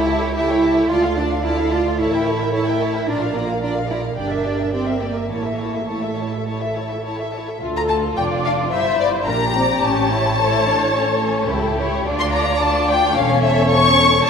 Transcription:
Already playing: double bass section C#2, cello section E4
0.07 viola section G4, violin section E5 A5
0.19 viola section A4, violin section C#5 G5
0.34 cello section E4, viola section G4, violin section E5 A5
0.47 viola section A4, violin section C#5 G5
0.61 viola section G4, violin section E5 A5
0.74 viola section A4, violin section C#5 G5
0.89 double bass section D2, viola section F4, cello section F4, violin section D5 A5
1.03 viola section A4, violin section F5
1.16 cello section D4, viola section F4, violin section D5 A5
1.29 viola section A4, violin section F5
1.43 cello section E4, viola section F4, violin section D5 A5
1.56 viola section A4, violin section F5
1.70 viola section F4, cello section F4, violin section D5 A5
1.84 viola section A4, violin section F5
1.98 double bass section A1, cello section E4, viola section A4, violin section C#5 A5
2.12 viola section A#4, violin section E5 G5
2.26 viola section A4, violin section C#5 A5
2.40 viola section A#4, violin section E5 G5
2.53 cello section E4, viola section A4, violin section C#5 A5
2.67 viola section A#4, violin section E5 G5
2.80 viola section A4, violin section C#5 A5
2.94 viola section A#4, violin section E5 G5
3.07 double bass section A#1, cello section D4, viola section F4, violin section D5 A#5
3.22 viola section A#4, violin section F5
3.35 cello section A#3, viola section F4, violin section D5 A#5
3.48 viola section A#4, violin section F5
3.61 cello section D4, viola section F4, violin section D5 A#5
3.75 viola section A#4, violin section F5
3.88 cello section E4, viola section F4, violin section D5 A#5
4.02 viola section A#4, violin section F5
4.17 double bass section G1, cello section D4, viola section G4, violin section D5 G5
4.30 viola section A#4, violin section E5
4.45 viola section G4, violin section D5 G5
4.58 viola section A#4, violin section E5
4.72 cello section C4, viola section G4, violin section D5 G5
4.87 viola section A#4, violin section E5
5.01 cello section A#3, viola section G4, violin section D5 G5
5.15 viola section A#4, violin section E5
5.30 double bass section A1, cello section A#3, viola section E4, violin section C#5 A5
5.45 viola section A4, violin section E5
5.59 viola section E4, violin section C#5 A5
5.74 viola section A4, violin section E5
5.88 cello section A3, viola section E4, violin section C#5 A5
6.03 viola section A4, violin section E5
6.18 viola section E4, violin section C#5 A5
6.32 viola section A4, violin section E5
6.47 viola section E4, violin section C#5 A5
6.61 viola section A4, violin section E5
6.76 viola section E4, violin section C#5 A5
6.91 viola section A4, violin section E5
7.04 viola section E4, violin section C#5 A5
7.18 viola section A4, violin section E5
7.33 viola section E4, violin section C#5 A5
7.46 viola section A4, violin section E5
7.60 double bass section D2, cello section D2, violin section F4, viola section A4
7.77 violin section A#5
7.90 violin section A5
8.16 double bass section F1, cello section F2, violin section D4 G5, viola section D5
8.44 violin section F5
8.72 double bass section G1, cello section G2, violin section E4 E5, viola section C5
9.00 violin section D5
9.27 double bass section A#1, cello section A#2, violin section D4 G4 A#5, viola section A#4
9.56 violin section C4, viola section D5
9.83 double bass section A1, cello section A2, violin section C#4 A5, viola section C#5
10.12 violin section E4
10.40 violin section E4 A4
10.68 violin section D4
10.95 violin section C#4 A4
11.23 violin section C#4
11.50 double bass section C#2, cello section C#2, violin section E4 G4, viola section A4
11.79 violin section E4, viola section C#5
12.06 double bass section D2, cello section D2, violin section D4 F4, viola section D5
12.20 violin section C6
12.32 violin section A#5
12.61 violin section D4 F4 A5
12.89 violin section G5
13.15 double bass section E1, cello section E2, violin section C#4 A4 F5, viola section C#5
13.43 violin section E5
13.70 violin section C#4 C#6
14.24 double bass section F1, cello section F2, violin section D4 A4 A5, viola section D5

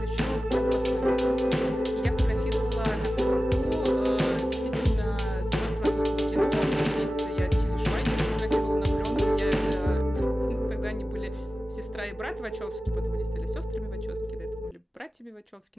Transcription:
Already playing: 808-style bass A1, synth texture A4
0.18 snare, closed hi-hat
0.51 felt piano C4 G4 B4, closed hi-hat
0.71 closed hi-hat
0.85 closed hi-hat
1.02 felt piano C4 G4
1.08 felt piano B4
1.18 closed hi-hat
1.38 closed hi-hat
1.52 snare, closed hi-hat
1.85 closed hi-hat
2.05 kick
2.19 808-style bass A1, kick, closed hi-hat
2.52 closed hi-hat
2.72 closed hi-hat
2.85 snare, closed hi-hat
3.05 closed hi-hat
3.17 felt piano C4 G4 B4, closed hi-hat
3.52 kick, closed hi-hat
3.72 closed hi-hat
3.83 felt piano C4 G4, closed hi-hat
3.88 felt piano B4
4.05 closed hi-hat
4.19 snare, closed hi-hat
4.39 808-style bass C2, closed hi-hat
4.52 closed hi-hat
4.73 snare
4.85 808-style bass A1, kick, closed hi-hat
5.19 closed hi-hat
5.52 snare, closed hi-hat
5.84 felt piano D4 G4 A4, closed hi-hat
6.05 closed hi-hat
6.18 closed hi-hat
6.36 felt piano D4 G4
6.41 felt piano A4
6.52 snare, closed hi-hat
6.62 snare, closed hi-hat
6.72 snare, closed hi-hat
6.78 snare, closed hi-hat
6.85 snare, closed hi-hat
7.19 closed hi-hat
7.38 kick
7.52 808-style bass A1, kick, closed hi-hat
7.85 snare, closed hi-hat
8.05 snare, closed hi-hat
8.18 snare, closed hi-hat
8.39 closed hi-hat
8.51 felt piano D4 G4 A4, closed hi-hat
8.85 kick, closed hi-hat
9.05 closed hi-hat
9.16 808-style bass G1, felt piano D4 G4, closed hi-hat
9.21 felt piano A4
9.38 closed hi-hat
9.52 snare, closed hi-hat
9.72 closed hi-hat
9.86 808-style bass C2
10.16 808-style bass A1, felt piano C4 G4, synth texture A4
10.22 felt piano B4
12.86 808-style bass A1

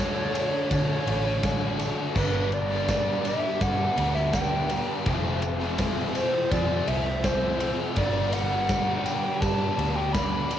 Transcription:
Already playing: fingered electric bass D2, overdriven electric guitar D3, distorted electric guitar D3 A3 D4, ambient pad A4 A5 C#6
0.00 overdriven electric guitar F#3 A3 D4 F#4 A4, soft synth lead C#5
0.16 overdriven electric guitar F#3 A3 D4
0.34 overdriven electric guitar D3 F#3 A3 D4 F#4 A4, ride, tambourine
0.53 overdriven electric guitar F#3 A3 D4, muted overdriven electric guitar stroke
0.71 overdriven electric guitar D3 D4 F#4 A4, fingered electric bass D3, soft synth lead C#5, kick, ride, tambourine
0.88 overdriven electric guitar F#3 A3 D4
1.06 fingered electric bass A1, overdriven electric guitar D3 F#3 A3 D4 F#4 A4, ride
1.24 overdriven electric guitar F#3 A3 D4, muted overdriven electric guitar stroke
1.42 overdriven electric guitar D3 F#3 A3 D4 F#4 A4, kick, snare, ride, tambourine
1.78 overdriven electric guitar D3 F#3 A3 D4 F#4 A4, ride, tambourine
1.97 overdriven electric guitar F#3 A3 D4 F#4 A4
2.15 fingered electric bass G1, overdriven electric guitar G2 D3 G3 B3 D4 B4, ambient pad G4 B5 D6, soft synth lead B4, kick, tambourine, crash
2.52 soft synth lead D5, ride, tambourine
2.70 overdriven electric guitar G3 B3 D4 B4
2.88 overdriven electric guitar G2 D3 G3 B3 D4 B4, kick, snare, ride, tambourine
3.05 overdriven electric guitar B3 D4
3.09 overdriven electric guitar G3
3.25 overdriven electric guitar D3 G3 B3 D4 B4, soft synth lead E5, ride, tambourine
3.43 overdriven electric guitar G3 B3 D4, muted overdriven electric guitar stroke
3.60 fingered electric bass G2, overdriven electric guitar G3 B3 D4 B4, soft synth lead F#5, kick, ride, tambourine
3.80 overdriven electric guitar G3 B3 D4
3.97 fingered electric bass D2, overdriven electric guitar D3 G3 B3 D4 B4, ride
4.01 overdriven electric guitar D4
4.15 overdriven electric guitar B3 D4, soft synth lead E5, muted overdriven electric guitar stroke, snare
4.20 overdriven electric guitar G3
4.32 overdriven electric guitar G2 D3 G3 D4 B4, soft synth lead G5, kick, snare, ride, tambourine
4.36 overdriven electric guitar G3 B3 D4
4.70 overdriven electric guitar D3 G3 B3 D4 B4, ride, tambourine
4.88 overdriven electric guitar B3 D4 B4
4.92 overdriven electric guitar G3
5.06 fingered electric bass F1, overdriven electric guitar F2 C3 F3 A3 C4 F4 A4, ambient pad F4 A4 C6 E6, kick, ride, tambourine
5.42 ride, tambourine
5.60 overdriven electric guitar A3 C4 F4 A4
5.64 overdriven electric guitar F3
5.78 overdriven electric guitar F2 C3 F3 A3 C4 F4 A4, kick, snare, ride, tambourine
5.97 overdriven electric guitar F3 A3 C4
6.15 overdriven electric guitar C3 F3 A3 F4 A4, soft synth lead C5, ride, tambourine
6.19 overdriven electric guitar C4
6.33 overdriven electric guitar F3 A3 C4, muted overdriven electric guitar stroke
6.51 fingered electric bass F2, overdriven electric guitar A3 C4 F4 A4, soft synth lead D5, kick, ride, tambourine
6.71 overdriven electric guitar F3 A3 C4
6.88 fingered electric bass C2, overdriven electric guitar C3 F3 A3 C4 F4 A4, soft synth lead E5, ride
7.06 overdriven electric guitar A3 C4, muted overdriven electric guitar stroke
7.10 overdriven electric guitar F3
7.24 overdriven electric guitar F2 C3 F3 A3 F4 A4, soft synth lead C5, kick, snare, ride, tambourine
7.28 overdriven electric guitar C4
7.60 overdriven electric guitar C3 F3 A3 C4 F4 A4, ride, tambourine
7.79 overdriven electric guitar A3 C4 F4 A4
7.83 overdriven electric guitar F3
7.96 fingered electric bass G1, overdriven electric guitar G2 D3 G3 B3 D4 B4, ambient pad G4 B5 D6, soft synth lead D5, kick, ride, tambourine
8.32 soft synth lead F#5, ride, tambourine
8.51 overdriven electric guitar G3 B3 D4 B4
8.68 overdriven electric guitar G2 D3 G3 B3 D4 B4, kick, snare, ride, tambourine
8.87 overdriven electric guitar G3 B3 D4
9.05 overdriven electric guitar D3 G3 B3 D4 B4, soft synth lead G5, ride, tambourine
9.24 overdriven electric guitar G3 B3 D4, muted overdriven electric guitar stroke
9.41 fingered electric bass G2, overdriven electric guitar G3 B3 D4 B4, soft synth lead A5, kick, ride, tambourine
9.59 overdriven electric guitar G3 B3 D4
9.78 fingered electric bass D2, overdriven electric guitar D3 G3 B3 D4 B4, ride
9.95 overdriven electric guitar B3 D4, soft synth lead G5, muted overdriven electric guitar stroke
10.00 overdriven electric guitar G3
10.12 overdriven electric guitar G2 D3 B4, soft synth lead B5, kick, snare, ride, tambourine
10.17 overdriven electric guitar G3 B3 D4
10.51 overdriven electric guitar D3 G3 B3 D4 B4, ride, tambourine

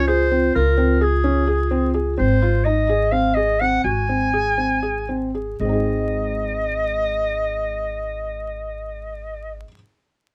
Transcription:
Already playing: upright bass C#2, vibraphone F4
0.07 felt piano G#4, clarinet C5
0.31 felt piano C4
0.55 upright bass C#2, felt piano F4, clarinet A#4
0.77 felt piano C4
1.01 felt piano G#4, clarinet G#4
1.24 felt piano C#4
1.47 felt piano G#4
1.71 felt piano C4
1.94 felt piano G#4
2.17 upright bass G#1, felt piano C4, clarinet C5
2.42 felt piano F4
2.65 felt piano D#4, clarinet D#5
2.89 felt piano G#4
3.12 felt piano C4, clarinet F5
3.35 felt piano G#4, clarinet D#5
3.60 felt piano C4, clarinet F#5
3.84 upright bass G#1, felt piano F#4, clarinet G#5
4.09 felt piano C4
4.34 felt piano G#4
4.58 felt piano C4
4.83 felt piano G#4
5.09 felt piano C4
5.35 felt piano G#4
5.60 upright bass G#1, felt piano G#3, clarinet D#5
5.65 felt piano C4 D#4
5.73 felt piano G#4

